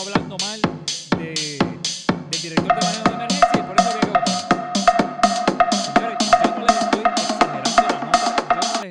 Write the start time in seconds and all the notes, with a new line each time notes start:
0.15 kick, mid tom
0.39 open hi-hat
0.64 kick, mid tom
0.88 open hi-hat
1.12 kick, mid tom
1.36 open hi-hat
1.60 kick, mid tom
1.85 open hi-hat
2.09 kick, mid tom
2.33 open hi-hat
2.57 kick, closed hi-hat, mid tom
2.70 low woodblock
2.81 open hi-hat, mid tom
2.94 closed hi-hat
3.06 kick, closed hi-hat, mid tom, low woodblock
3.30 open hi-hat, mid tom
3.42 closed hi-hat, low woodblock
3.54 kick, closed hi-hat, mid tom
3.78 open hi-hat, mid tom, low woodblock
3.91 closed hi-hat
4.02 kick, closed hi-hat, mid tom
4.15 low woodblock
4.26 open hi-hat, mid tom
4.39 closed hi-hat
4.51 kick, closed hi-hat, mid tom, low woodblock
4.75 open hi-hat, mid tom
4.87 closed hi-hat, low woodblock
4.99 kick, closed hi-hat, mid tom
5.23 open hi-hat, mid tom, low woodblock
5.36 closed hi-hat
5.48 kick, closed hi-hat, mid tom
5.60 low woodblock
5.72 open hi-hat, mid tom
5.84 closed hi-hat
5.96 kick, closed hi-hat, mid tom, low woodblock
6.20 open hi-hat, mid tom
6.33 closed hi-hat, low woodblock
6.44 kick, closed hi-hat, mid tom
6.57 mid tom
6.69 open hi-hat, mid tom, low woodblock
6.81 closed hi-hat, mid tom
6.93 kick, closed hi-hat, mid tom
7.05 mid tom, low woodblock
7.17 open hi-hat, mid tom
7.29 closed hi-hat, mid tom
7.41 kick, closed hi-hat, mid tom, low woodblock
7.54 mid tom
7.65 open hi-hat, mid tom
7.78 closed hi-hat, mid tom, low woodblock
7.89 kick, closed hi-hat, mid tom
8.02 mid tom
8.14 open hi-hat, mid tom, low woodblock
8.26 closed hi-hat, mid tom
8.38 kick, closed hi-hat, mid tom
8.50 mid tom, low woodblock
8.62 open hi-hat, mid tom
8.74 closed hi-hat, mid tom